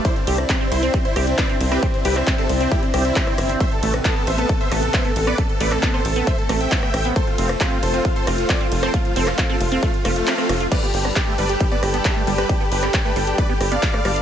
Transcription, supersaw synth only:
\new Staff \with { instrumentName = "Supersaw synth" } { \time 4/4 \key g \mixolydian \tempo 4 = 135 <e' c''>16 c'16 c'16 r16 c'16 c'16 <e' c''>16 c'16 c'16 <e' c''>16 c'16 c'16 <b' d''>16 c'16 c'16 <g' b'>16 | c'16 c'16 <g' b'>16 c'16 c'16 <c' a'>16 c'16 c'16 <e' g'>16 c'16 c'16 <c' e'>4 r16 | <c'' e''>16 a'16 a'16 r16 a'16 a'16 <c'' e''>16 a'16 a'16 <c'' e''>16 a'16 a'16 <c'' e''>16 a'16 a'16 <b' d''>16 | a'16 a'16 <b' d''>16 a'16 a'16 <a' c''>16 a'16 a'16 <c'' e''>16 a'16 a'16 <e'' g''>4 r16 |
<a' c''>16 f'16 f'16 r16 f'16 f'16 <a' c''>16 f'16 f'16 <a' c''>16 f'16 f'16 <f' d''>16 f'16 f'16 <a' c''>16 | f'16 f'16 <a' c''>16 f'16 f'16 <f' a'>16 f'16 f'16 <a f'>16 f'16 f'16 <a f'>4 r16 | <b' d''>16 g'16 g'16 r16 g'16 g'16 <b' d''>16 g'16 g'16 <b' d''>16 g'16 g'16 <g' e''>16 g'16 g'16 <g' b'>16 | g'16 g'16 <g' b'>16 g'16 g'16 <g' b'>16 g'16 g'16 <b' d''>16 g'16 g'16 <d'' f''>4 r16 | }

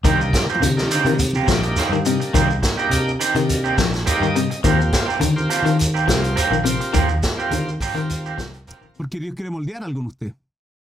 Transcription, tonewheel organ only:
\new Staff \with { instrumentName = "Tonewheel organ" } { \time 4/4 \key ees \major \tempo 4 = 104 << { r1 | r2. ees''4 | r1 | r1 | } \\ { <bes d' ees' g'>8. r8 <bes d' ees' g'>8. r8 <bes d' ees' g'>8 r8 <bes d' ees' g'>8~ | <bes d' ees' g'>16 r8 <bes d' ees' g'>8 r8 <bes d' ees' g'>8. r8 <bes ees' g' d''>8 r8 | <bes c' f' g'>8. r8 <bes c' f' g'>8. r8 <bes c' f' g'>8 r8 <bes c' f' g'>8~ | <bes c' f' g'>16 r8 <bes c' f' g'>8 r8 <bes c' f' g'>8. r8 <bes c' f' bes'>8 r8 | } >> }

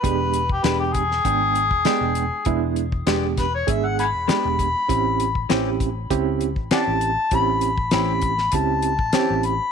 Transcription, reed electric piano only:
\new Staff \with { instrumentName = "Reed electric piano" } { \time 4/4 \key a \major \tempo 4 = 99 <gis b d' g'>8 r8 <gis b d' g'>8 r8 <gis b d' g''>8 r8 <gis b d' g''>8 r8 | <gis b d' e'>8 r8 <gis b d' g'>8 r8 <gis b d' gis'>8 r8 <gis b d' g'>8 r8 | <bis cis' e' g'>8 r8 <bis cis' e' g'>8 r8 <bis cis' e' g'>8 r8 <bis cis' e' g'>8 r8 | <bis cis' e' g'>8 r8 <bis cis' e' g'>8 r8 <bis cis' e' g'>8 r8 <bis cis' e' g'>8 r8 | }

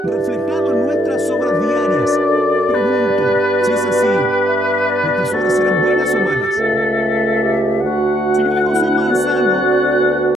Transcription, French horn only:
\new Staff \with { instrumentName = "French horn" } { \time 6/8 \key g \major \tempo 4. = 47 e'4. d'4. | b2. | b4 r8 a4. | a4. b8 c'8 b8 | }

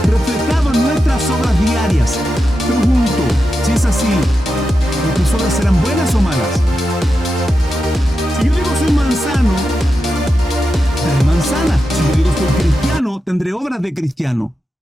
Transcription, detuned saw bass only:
\new Staff \with { instrumentName = "Detuned saw bass" } { \clef bass \time 4/4 \key bes \major \tempo 4 = 129 ees,8. ees,8. ees,8. ees,8. ees,4 | d,8. d,8. d,8. d,8. d,4 | c,8. c,8. c,8. c,8. c,8 c,8 | f,8. f,8. f,8. f,8. f,4 |
ees,8. ees,8. ees,8. ees,8. ees,4 | d,8. d,8. d,8. d,8. d,4 | c,8. c,8. c,8. c,8. c,4 | }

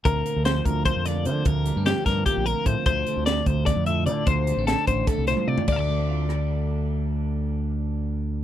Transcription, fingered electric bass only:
\new Staff \with { instrumentName = "Fingered electric bass" } { \clef bass \time 7/8 \key d \minor \tempo 4 = 149 d,8 r16 d,8. d,8. f,8. d8 | d,8. g,8 r16 g,8 r16 bes,,8 r16 a,16 r16 | d,8 r16 d,8. d,8. f,8. d8 | d,8. a,,8 r16 a,,8 r16 c,8 r16 c16 r16 |
d,2.~ d,8~ | d,2.~ d,8 | }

